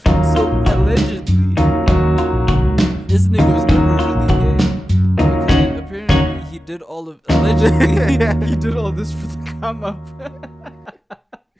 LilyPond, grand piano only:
\new Staff \with { instrumentName = "Grand piano" } { \time 6/8 \key ees \minor \tempo 4. = 66 <ges bes des' ees' f'>4. r4 <ges bes des' ees' f'>8 | <ges bes des' ees' ges'>4. r4 <ges bes des' ees' f'>8 | <ges bes des' ees' ges'>4. r4 <ges bes des' ees' f'>8 | <bes des' ees'>8 r8 <bes des' ees'>8 r4. |
<ges bes des' ees' f'>2.~ | <ges bes des' ees' f'>2. | }